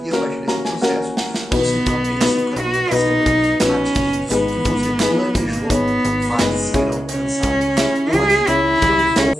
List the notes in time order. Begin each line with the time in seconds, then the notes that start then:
Already playing: E3 B3 E4 G#4 B4
0.12 A#3 C#4 F#4 A#4, snare
0.47 A#3 C#4 F#4 A#4 A#5, snare
0.65 G#5, snare
0.81 A#3 C#4 F#4 A#4 F#5, snare
1.17 F#5, snare
1.34 snare
1.51 B1 B2 B3 D#4 F#4 B4, kick, crash
1.70 closed hi-hat
1.86 B1, kick, closed hi-hat
2.04 closed hi-hat
2.21 B3 D#4 F#4 B4, snare, clap, closed hi-hat
2.39 closed hi-hat
2.56 B1 F#4, closed hi-hat
2.74 closed hi-hat
2.91 B1 B3 D#4 F#4 B4, closed hi-hat
3.26 B1, kick, closed hi-hat
3.44 closed hi-hat
3.60 A#1 B3 C#4 D#4 F#4 B4, snare, clap, closed hi-hat
3.95 F#1, kick, snare, closed hi-hat
4.13 closed hi-hat
4.30 G#1 G#2 B3 D#4 G#4 B4, closed hi-hat
4.48 closed hi-hat
4.65 G#1, kick, closed hi-hat
4.83 closed hi-hat
5.00 B3 D#4 G#4 B4, snare, clap, closed hi-hat
5.35 G#1 A#3, kick, closed hi-hat
5.53 closed hi-hat
5.69 G#1 B3 D#4 G#4 C#5, kick, closed hi-hat
5.88 closed hi-hat
6.05 G#1, closed hi-hat
6.22 closed hi-hat
6.38 F#1 G#3 B3 D#4 G#4 B4, snare, clap, closed hi-hat
6.57 closed hi-hat
6.73 C#2 C#3 C#4 E4 G#4 C#5, kick, closed hi-hat
6.92 closed hi-hat
7.09 C#4, closed hi-hat
7.43 C#2, kick, closed hi-hat
7.61 closed hi-hat
7.77 C#4 E4 G#4 E5, snare, clap, closed hi-hat
7.95 closed hi-hat
8.13 C#2 G#4, closed hi-hat
8.30 closed hi-hat
8.47 C#2 C#4 E4 G#4 C#5, closed hi-hat
8.82 C#2, kick, closed hi-hat
8.99 closed hi-hat
9.16 C#2 C#4 E4 G#4 C#5, snare, clap, closed hi-hat